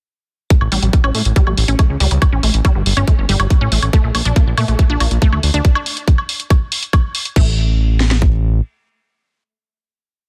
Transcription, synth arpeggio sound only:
0.50 A3
0.72 G3
0.83 G3
1.04 C#4
1.15 A3
1.36 G3
1.47 G3
1.68 C#4
1.79 A3
2.00 G3
2.11 G3
2.33 C#4
2.43 A3
2.65 G3
2.75 G3
2.97 C#4
3.07 A3
3.29 G3
3.40 G3
3.61 C#4
3.72 A3
3.93 A3
4.04 A3
4.25 D4
4.36 A#3
4.58 A3
4.68 A3
4.90 D4
5.00 A#3
5.22 A3
5.33 A3
5.54 D4
7.36 A3

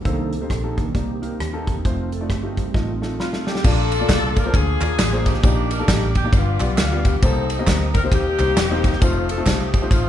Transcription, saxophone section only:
3.20 F4
3.47 G4
3.65 D4 F4 A4
4.37 A#4
4.54 F4 G#4
5.26 D4 D#4 G4
5.71 A#4
5.89 G4
6.16 G4
6.33 B3 D4 F4
6.78 F4
7.05 G4
7.23 D#4 A4
7.94 A#4
8.12 A#3 D#4 G4
9.01 A3 C4 F4
9.28 A4
9.47 G4
9.74 G4
9.91 A3 C4 F4

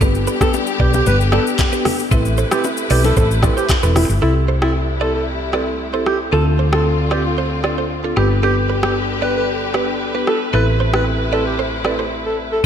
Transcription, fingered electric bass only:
Already playing: G1
0.80 B1
1.06 G1
2.11 A1
2.90 B1
3.17 A1
3.83 E1
4.09 G1
4.22 C2
6.33 D2
8.17 G1
10.53 A1

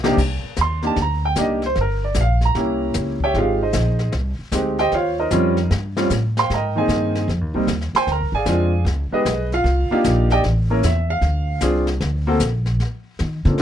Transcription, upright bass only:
Already playing: B1
0.17 C2
0.44 muted upright bass stroke
0.58 D#2
0.96 D2
1.36 C2
1.76 G1
2.15 A#1
2.55 C2
2.95 C#2
3.34 G#1
3.74 A#1
4.13 C2
4.39 muted upright bass stroke
4.52 D2
4.92 D#2
5.31 F2
5.71 G2
6.10 A2
6.50 G#2
6.88 G2
7.28 F2
7.41 D#2
7.54 C2
7.67 D#2
7.93 muted upright bass stroke
8.07 D2
8.21 C2
8.32 G#1
8.46 F2
8.85 C#2
9.11 muted upright bass stroke
9.25 B1
9.64 C2
9.90 muted upright bass stroke
10.05 A#1
10.44 A1
10.83 E2
11.21 D2
11.61 C2
12.01 D2
12.39 A#1
13.20 D#3
13.45 C#3

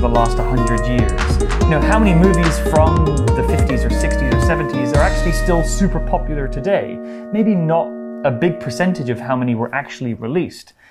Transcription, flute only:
0.15 F#5
0.36 F5
0.56 D#5
1.82 D5
2.03 F5
2.24 D5
3.49 F5
3.69 D#5
3.90 D5
4.94 D#5

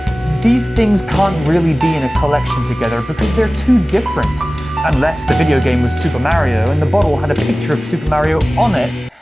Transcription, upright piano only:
Already playing: F#4
1.81 A5
2.16 B5
2.47 C#6 D6
4.06 B5
4.41 D6
4.77 A5
5.28 F#5

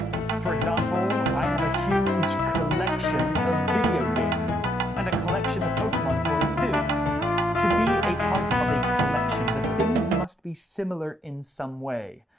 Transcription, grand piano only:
0.13 A3 A4
0.45 E3 E4 E5
0.78 C4 C5 C6
0.94 E4 E5 E6
1.10 C4 C5 C6
1.42 E4 E5 E6
1.59 E3 E4 E5
1.91 G3 G4 G5
2.07 C4 C5 C6
2.39 E4 E5 E6
2.72 F#3 F#4 F#5
3.03 D#3 D#4 D#5
3.36 A3 A4 A5
3.52 D#4 D#5 D#6
3.68 A3 A4 A5
4.00 E4 E5 E6
4.16 E3 E4 E5
4.48 G#3 G#4 G#5
4.64 B3 B4 B5
4.96 E4 E5 E6
5.29 A3 A4 A5
5.61 E3 E4 E5
5.94 B3 B4 B5
6.10 E4 E5 E6
6.25 B3 B4 B5
6.58 E4 E5 E6
6.73 E3 E4 E5
7.06 A3 A4 A5
7.22 D4 D5 D6
7.55 F4 E5 E6
7.87 G#3 G#4 G#5
8.19 E3 E4 E5
8.52 B3 B4 B5
8.68 E4 E5 E6
8.84 B3 B4 B5
9.16 E4 E5 E6
9.32 E3 E4 E5
9.63 G3 G4 G5
9.79 A3 A4 A5
10.12 E4 E5 E6

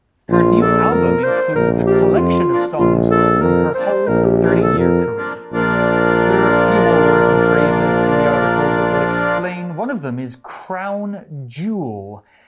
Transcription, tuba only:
0.29 A#1
0.92 F2
1.56 A#1
2.18 F2
2.80 A#1
3.43 F2
4.08 A#1
4.76 F2
5.52 A#1

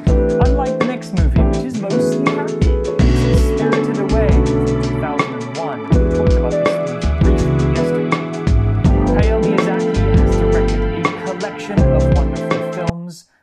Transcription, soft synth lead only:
0.09 B4
0.67 C5
1.92 B4
3.23 B4
3.38 A4
4.11 A4
5.94 B4
6.52 D5
7.78 B4
9.08 B4
9.23 A4
9.97 A4
11.80 C5
12.38 C5

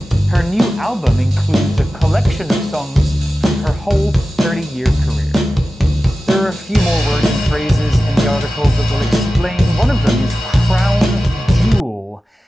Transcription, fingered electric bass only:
0.11 G1
1.07 G1
2.01 G1
2.96 D2
3.90 D2
4.85 D2
5.80 D2
6.75 A1
7.69 A1
7.94 A1
8.64 A1
9.59 A1
9.82 A1
10.54 A#1
11.48 A#1
11.71 A#1

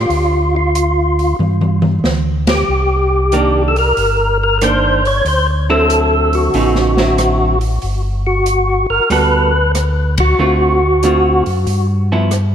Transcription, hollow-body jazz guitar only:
3.33 D#3 A#3 D4
4.62 D#3 A#3 D4
5.70 D3 F#3 C4 E4
6.55 C#3 F3 B3 D#4
6.98 D3 F#3 C4 E4
9.10 G3 B3 F#4 A4
10.39 D3 A3 C4 F4
11.04 D3 A3 C4 F4
12.12 F3 B3 E4

